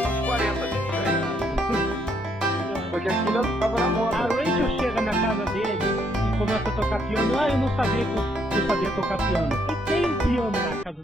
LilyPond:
<<
  \new Staff \with { instrumentName = "Fiddle" } { \time 4/4 \key c \major \tempo 4 = 177 e''8 d''8 c''8 b'8 c''8 e'8 r4 | r1 | r1 | r1 |
r1 | r1 | r1 | r1 | }
  \new Staff \with { instrumentName = "Mandolin" } { \time 4/4 \key c \major r4 <c' e' c'' g''>16 r4. r16 <c' e' c'' g''>16 r8. | r4 <c' e' c'' g''>16 r4. r16 <c' e' c'' g''>16 r8. | r4 <c' f' c'' a''>16 r4. r16 <c' f' c'' a''>16 r8. | r4 <c' f' c'' a''>16 r4. r16 <c' f' c'' a''>16 r8. |
r4 <b g' d'' g''>16 r4. r16 <b g' d'' g''>16 r8. | r4 <c' e' c'' g''>16 r4. r16 <c' e' c'' g''>16 r8. | r4 <c' e' c'' g''>16 r4. r16 <c' e' c'' g''>16 r8. | r4 <b g' d'' g''>16 r4. r16 <b g' d'' g''>16 r8. | }
  \new Staff \with { instrumentName = "Five-string banjo" } { \time 4/4 \key c \major << { r1 | e'8 g'4. a'4 g'4 | a'4. c''8 r8 e''8 d''4 | c''8 c''4. d''8 c''4. |
b'8 a'4. g'8 r8 a'8 b'8 | c''4. g'2~ g'8 | r4. c''4 c''4 e''8 | d''8 b'4 d''8 b'4 b'4 | } \\ { c'4 e8 e'8 c'8 g8 e'8 g'8 | r4 g'8 e'4 e'4 e'8 | r8 f'8 a4 g'4. a8~ | a4 a8 c'4. f'8 g'8 |
r4 g'8 d'4 d'4. | r8 e'8 g'4 e'8 c'8 g8 e'8 | g8 e'8 g4 g'4 e'4 | r4 g'4. b4 d'8 | } >> }
  \new Staff \with { instrumentName = "Steel-string acoustic guitar" } { \time 4/4 \key c \major << { r4 <e g c' e'>8 <c' e'>8 r4 <e g c' e'>8 <c' e'>8 | r4 <e g c' e'>8 <c' e'>8 r4 <e g c' e'>8 <c' e'>8 | r4 <f a c' f'>4 r4 <f a c' f'>8 <c' f'>8 | r4 <f a c' f'>8 <c' f'>8 r4 <f a c' f'>8 <c' f'>8 |
r4 <d g b g'>4 r2 | r4 <e g c' e'>8 <c' e'>8 r4 <e g c' e'>8 <c' e'>8 | r4 <e g c' e'>4 r2 | r4 <d g b g'>8 <b g'>8 r4 <d g b g'>8 <b g'>8 | } \\ { c2 g,2 | c2 g,2 | f,2 c2 | f,2 c2 |
g,2 a,4 b,4 | c2 g,2 | c2 b,4 a,4 | g,2 d2 | } >> }
  \new Staff \with { instrumentName = "Upright bass" } { \clef bass \time 4/4 \key c \major c,2 g,,2 | c,2 g,2 | f,2 c,2 | f,2 c,2 |
g,4 g,,4 a,,4 b,,4 | c,2 g,,2 | c,2 b,,4 a,,4 | g,,2 d,2 | }
>>